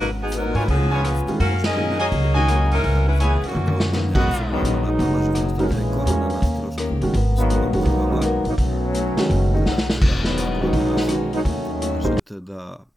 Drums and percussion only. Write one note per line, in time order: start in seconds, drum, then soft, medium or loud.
0.32 closed hi-hat medium
0.55 open hi-hat soft
0.68 kick soft
0.68 open hi-hat soft
1.04 cross-stick medium
1.04 closed hi-hat medium
1.28 open hi-hat soft
1.40 kick soft
1.40 open hi-hat soft
1.64 snare medium
1.64 ride medium
2.00 open hi-hat soft
2.12 kick soft
2.12 open hi-hat soft
2.48 cross-stick medium
2.48 closed hi-hat medium
2.72 open hi-hat soft
2.84 kick soft
2.84 open hi-hat soft
3.20 closed hi-hat medium
3.44 open hi-hat soft
3.56 high tom soft
3.68 high tom medium
3.80 snare medium
3.93 snare medium
4.15 kick medium
4.15 crash medium
4.28 kick soft
4.65 closed hi-hat medium
4.99 kick soft
4.99 open hi-hat soft
5.35 cross-stick medium
5.35 closed hi-hat medium
5.59 open hi-hat soft
5.71 kick soft
5.71 open hi-hat medium
6.07 closed hi-hat medium
6.30 open hi-hat soft
6.42 kick soft
6.42 open hi-hat soft
6.78 cross-stick medium
6.78 closed hi-hat medium
7.02 open hi-hat soft
7.14 kick soft
7.14 open hi-hat medium
7.50 closed hi-hat medium
7.73 open hi-hat soft
7.86 kick soft
7.86 open hi-hat soft
8.21 cross-stick medium
8.21 closed hi-hat medium
8.45 open hi-hat soft
8.58 kick soft
8.58 open hi-hat soft
8.95 closed hi-hat medium
9.17 snare medium
9.17 open hi-hat soft
9.30 kick soft
9.30 open hi-hat soft
9.66 snare soft
9.78 snare medium
9.90 snare medium
10.01 kick medium
10.01 crash medium
10.25 snare medium
10.38 closed hi-hat medium
10.73 kick soft
10.73 open hi-hat medium
10.97 snare medium
11.09 cross-stick medium
11.09 closed hi-hat medium
11.33 open hi-hat soft
11.45 kick soft
11.45 open hi-hat soft
11.82 closed hi-hat medium